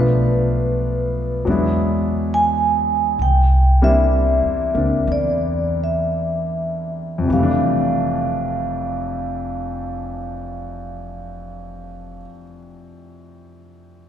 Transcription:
Already playing: B1 F3 A3 B3 D4 F4 B4
1.45 E2 F#3 G#3 B3 D4
1.50 E4
2.34 G#5
3.19 C2 G5
3.82 G3 A#3 C4 D4 E4 E5
4.43 E2
4.74 C#2 A#3 C4 D4
5.07 E2
5.12 D5
5.84 E5
7.18 F2
7.23 C3
7.28 F1 E3
7.33 G3 F5
7.39 A3
7.43 D4

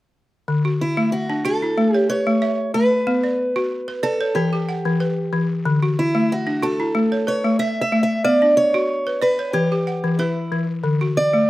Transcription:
0.48 D3
0.65 F#4
0.81 E4
0.97 A3
1.12 F#4
1.30 D4
1.45 F#4 A4
1.62 E4
1.78 A3
1.94 G4 C#5
2.10 B4 C#5
2.27 A3
2.42 E5
2.74 A3 B4
3.07 B3
3.24 D5
3.56 F#4
3.88 B4
4.03 A4 D5
4.21 C#5
4.35 E3 G4
4.53 G4
4.69 F#5
4.85 E3
5.00 B4
5.33 E3
5.65 D3
5.83 F#4
5.99 E4
6.15 A3
6.32 F#4
6.47 D4
6.63 F#4 A4
6.80 E4
6.95 A3
7.12 C#5
7.27 B4 C#5
7.45 A3
7.59 E5
7.81 E5
7.92 A3
8.03 E5
8.25 B3 D5
8.42 D4
8.57 C#5
8.74 F#4
9.07 B4
9.22 B4 D5
9.39 C#5
9.53 E3 G4
9.72 G4
9.87 F#5
10.04 E3
10.19 E4 B4
10.52 E3
10.84 D3
11.01 F#4
11.17 D5
11.33 A3

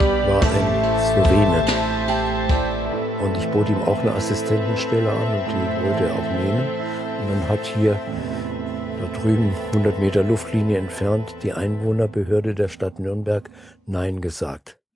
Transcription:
Already playing: B1 B2 G3 D4 G4 B4 D5 B5
0.00 G3 B3, kick, ride
0.41 A1 E3 A3 C5 E5 A5, kick, ride
0.83 A3 E4, ride
1.24 A3 C4, kick, ride
1.66 A3 E4, snare, ride
2.08 A3 G4 G5, ride
2.49 A3 E4 D5, kick, ride
2.90 A2 C4 A4 B4 E5
3.35 E3
3.75 C4
4.18 E4
5.45 A2 C5
5.90 E3
6.34 C4
6.80 E4
8.07 A1
8.12 E2
8.17 C3 C4 A4 B4 E5
8.22 A3
8.27 E4
8.32 B4

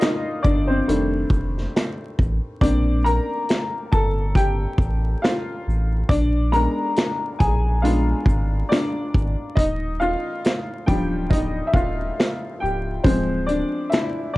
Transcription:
Already playing: D#3 A#3 D4 F4 D5 F5
0.00 D#4 D#5, finger snap, snare, closed hi-hat
0.43 G1 D4 D5, kick, shaker
0.67 C4 C5
0.87 F1 D#3 G3 A3 D4, closed hi-hat
1.30 F1, kick, shaker
1.58 snare
1.76 finger snap, snare, closed hi-hat
2.19 A1, kick, shaker
2.61 A#1 A#3 C4 D4 D5, kick, closed hi-hat
3.04 A#4 A#5, closed hi-hat, shaker
3.49 finger snap, snare, closed hi-hat
3.92 G1 A4 A5, kick, shaker
4.35 G4 G5, kick, closed hi-hat
4.78 A1, kick, shaker
5.22 F4 F5, finger snap, snare
5.26 closed hi-hat
5.67 A1, shaker
6.09 A#1 D4 D5, kick, closed hi-hat
6.52 G#3 B3 D4 A#4 A#5, closed hi-hat, shaker
6.96 finger snap, snare, closed hi-hat
7.39 A#1 G#4 G#5, kick, closed hi-hat, shaker
7.82 G#3 B3 D4 F4 F5, closed hi-hat
8.26 G#1, kick, shaker
8.69 D4 D5, finger snap, snare
8.74 closed hi-hat
9.14 G#1, kick, shaker
9.55 D#1 D#4 D#5, kick, closed hi-hat
10.00 F4 F5, shaker
10.45 finger snap, snare, closed hi-hat
10.86 D1 F3 G3 D4 G4 G5, kick, closed hi-hat, shaker
11.30 D#4 D#5, kick, closed hi-hat
11.67 E5
11.73 D#1 F4 F5, kick, shaker
12.20 finger snap, snare, closed hi-hat
12.60 C#1 G4 G5
12.66 shaker
13.04 D1 F3 G#3 C4 C5, kick, closed hi-hat
13.46 D4 D5, closed hi-hat, shaker
13.90 E4 E5, snare, closed hi-hat
13.94 finger snap
14.33 D5

